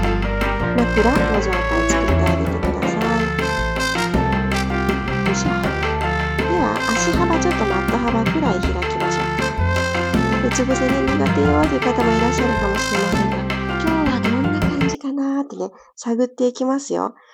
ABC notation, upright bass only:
X:1
M:4/4
L:1/8
Q:1/4=160
K:Dm
V:1 name="Upright bass" clef=bass
G,,,3 B,,,3 A,,,2- | A,,,3 E,,3 D,,2- | D,,3 A,,,3 C,,2- | C,,3 C,,3 D,,2- |
D,,3 A,,,3 C,,2- | C,,3 C,,3 D,,2- | D,,3 F,,3 C,,2- | C,,3 G,,2 E,, D,,2- |
D,,3 A,,,3 C,,2- | C,,3 G,,3 D,,2 |]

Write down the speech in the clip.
枕の状態作ってあげてください。よいしょ。では、足幅ちょっとマット幅くらい開きましょうか。うつ伏せね、苦手よという方もいらっしゃるかもしれませんが、今日はどんな感じかなーってね、探っていきますよ。